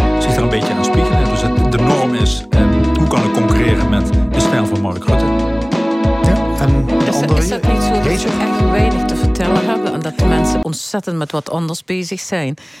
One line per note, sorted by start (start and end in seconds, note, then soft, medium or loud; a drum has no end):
0.00 0.52 G#1 loud
0.00 0.57 G#3 loud
0.00 0.58 B3 medium
0.00 0.58 D#4 loud
0.00 0.59 F#4 loud
0.17 closed hi-hat soft
0.29 closed hi-hat medium
0.51 closed hi-hat medium
0.60 1.65 G#3 loud
0.60 1.66 B3 medium
0.60 1.66 D#4 medium
0.60 1.67 F#4 loud
0.60 snare loud
0.60 clap medium
0.60 closed hi-hat medium
0.81 closed hi-hat soft
0.93 kick medium
0.93 closed hi-hat medium
1.13 1.50 G#1 medium
1.13 kick loud
1.13 closed hi-hat soft
1.25 closed hi-hat loud
1.45 closed hi-hat soft
1.57 1.84 F#1 loud
1.57 kick medium
1.57 closed hi-hat medium
1.76 2.18 G#3 loud
1.76 2.18 B3 medium
1.76 2.19 D#4 medium
1.76 2.19 F#4 loud
1.76 closed hi-hat soft
1.90 snare loud
1.90 clap medium
1.90 closed hi-hat medium
2.10 closed hi-hat soft
2.20 2.38 G#1 loud
2.20 kick loud
2.20 snare soft
2.20 closed hi-hat medium
2.40 closed hi-hat soft
2.53 3.07 C#2 loud
2.53 3.13 G#3 loud
2.53 3.13 B3 medium
2.53 3.14 D#4 medium
2.53 3.14 E4 loud
2.53 kick loud
2.53 closed hi-hat loud
2.73 closed hi-hat soft
2.84 closed hi-hat medium
3.06 closed hi-hat medium
3.16 4.21 G#3 loud
3.16 4.21 B3 medium
3.16 4.22 D#4 medium
3.16 4.22 E4 loud
3.16 snare loud
3.16 clap medium
3.16 closed hi-hat medium
3.36 closed hi-hat soft
3.48 kick medium
3.48 closed hi-hat medium
3.68 4.06 B1 medium
3.68 kick loud
3.68 closed hi-hat soft
3.81 closed hi-hat medium
4.00 closed hi-hat soft
4.13 4.40 B1 medium
4.13 kick medium
4.13 closed hi-hat medium
4.31 4.73 G#3 loud
4.31 4.73 B3 loud
4.31 4.74 D#4 medium
4.31 4.74 E4 loud
4.31 closed hi-hat soft
4.45 snare loud
4.45 clap medium
4.45 closed hi-hat medium
4.65 closed hi-hat soft
4.75 closed hi-hat medium
4.96 closed hi-hat soft
5.07 5.62 A1 loud
5.07 5.67 A3 loud
5.07 5.68 B3 medium
5.07 5.68 C#4 medium
5.07 5.69 E4 loud
5.07 kick loud
5.07 closed hi-hat loud
5.28 closed hi-hat soft
5.39 closed hi-hat medium
5.62 closed hi-hat medium
5.71 6.76 A3 loud
5.71 6.77 B3 medium
5.71 6.77 C#4 loud
5.71 6.78 E4 loud
5.71 snare loud
5.71 clap medium
5.71 closed hi-hat medium
5.91 closed hi-hat soft
6.04 kick medium
6.04 closed hi-hat medium
6.24 6.61 A1 medium
6.24 kick loud
6.24 closed hi-hat soft
6.36 closed hi-hat medium
6.56 closed hi-hat soft
6.68 6.95 G#1 medium
6.68 kick medium
6.68 closed hi-hat medium
6.86 7.28 A3 loud
6.86 7.28 B3 medium
6.86 7.29 C#4 medium
6.86 7.29 E4 loud
6.86 closed hi-hat soft
7.00 snare loud
7.00 clap medium
7.00 closed hi-hat loud
7.20 closed hi-hat soft
7.31 7.48 A1 loud
7.31 kick loud
7.31 snare soft
7.31 closed hi-hat medium
7.51 closed hi-hat soft
7.63 8.17 G#1 loud
7.63 8.23 G#3 loud
7.63 8.24 B3 medium
7.63 8.24 D#4 medium
7.63 8.25 F#4 loud
7.63 kick loud
7.63 closed hi-hat loud
7.83 closed hi-hat soft
7.95 closed hi-hat medium
8.17 closed hi-hat medium
8.27 9.32 G#3 loud
8.27 9.32 B3 medium
8.27 9.33 D#4 medium
8.27 9.33 F#4 loud
8.27 snare loud
8.27 clap medium
8.27 closed hi-hat medium
8.47 closed hi-hat soft
8.59 kick medium
8.59 closed hi-hat medium
8.79 9.16 F#1 medium
8.79 kick loud
8.79 closed hi-hat soft
8.91 closed hi-hat medium
9.11 closed hi-hat soft
9.23 9.50 F#1 medium
9.23 kick medium
9.23 closed hi-hat medium
9.43 9.84 G#3 loud
9.43 9.84 B3 medium
9.43 9.85 D#4 medium
9.43 9.85 F#4 loud
9.43 closed hi-hat soft
9.56 snare loud
9.56 clap medium
9.56 closed hi-hat medium
9.76 closed hi-hat soft
9.86 closed hi-hat medium
10.06 closed hi-hat soft
10.19 10.63 G#1 loud
10.19 10.63 G#3 loud
10.19 10.63 B3 medium
10.19 10.63 D#4 loud
10.19 10.63 F#4 loud
10.19 kick loud
10.19 closed hi-hat loud
10.38 closed hi-hat soft
10.50 closed hi-hat medium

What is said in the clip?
zich daar een beetje aan spiegelen. Dus het, de norm is, hoe kan ik concurreren met de stijl van Mark Rutte? Ja, en de is, andere... Is dat niet zo dat ze echt weinig te vertellen hebben... en dat de mensen ontzettend met wat anders bezig zijn?